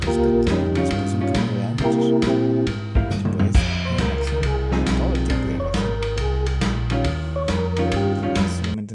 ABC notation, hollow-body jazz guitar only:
X:1
M:4/4
L:1/8
Q:"Swing" 1/4=137
K:Ebmix
V:1 name="Hollow-body jazz guitar"
z3 [E,G,DF]2 [E,G,DF] z2 | [G,B,=E] z4 [G,B,E] z2 | z4 z [F,CEA]3 | [A,C=D] z6 [E,G,_DF] |
z3 [E,G,DF]2 [E,G,DF] z2 |]